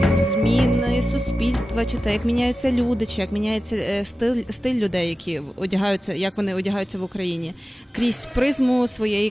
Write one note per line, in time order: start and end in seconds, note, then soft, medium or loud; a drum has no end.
0.00 0.23 F1 medium
0.00 6.84 C#5 medium
0.00 frame drum medium
0.00 shaker medium
0.17 shaker soft
0.32 shaker soft
0.43 0.79 A#1 medium
0.58 frame drum medium
0.58 shaker medium
0.73 shaker soft
0.86 1.21 A#1 medium
0.86 shaker soft
1.15 shaker medium
1.27 1.62 A#1 medium
1.27 shaker soft
1.43 shaker soft
1.54 frame drum medium
1.70 2.11 A#1 medium
1.70 shaker medium
1.83 shaker medium
1.97 kick medium
1.97 shaker soft
2.10 2.46 D#2 medium
2.10 kick soft
2.10 frame drum medium
2.26 shaker medium
2.38 kick loud
2.38 shaker soft
2.53 shaker soft
2.66 3.02 D#2 medium
2.80 frame drum medium
2.80 shaker medium
2.94 shaker soft
3.09 3.43 D#2 medium
3.09 shaker soft
3.37 shaker medium
3.49 3.85 D#2 medium
3.49 shaker soft
3.65 shaker soft
3.92 4.34 D#2 medium
3.92 shaker medium
4.06 shaker soft
4.19 kick medium
4.19 shaker soft
4.32 4.68 C#2 medium
4.47 frame drum medium
4.47 shaker medium
4.62 shaker soft
4.77 shaker soft
4.88 5.24 D#2 medium
5.02 frame drum medium
5.02 shaker medium
5.17 shaker soft
5.31 5.65 D#2 medium
5.31 shaker soft
5.59 shaker medium
5.71 6.07 D#2 medium
5.71 shaker soft
5.87 shaker soft
5.99 frame drum medium
6.13 6.48 D#2 medium
6.13 shaker medium
6.28 shaker soft
6.42 kick medium
6.42 shaker soft
6.54 6.75 A#1 medium
6.54 kick medium
6.54 frame drum medium
6.70 shaker medium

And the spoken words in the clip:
зміни суспільства, чи те, як міняються люди, чи як міняється е, стиль, стиль людей, які одягаються, як вони одягаються в Україні, крізь призму своєї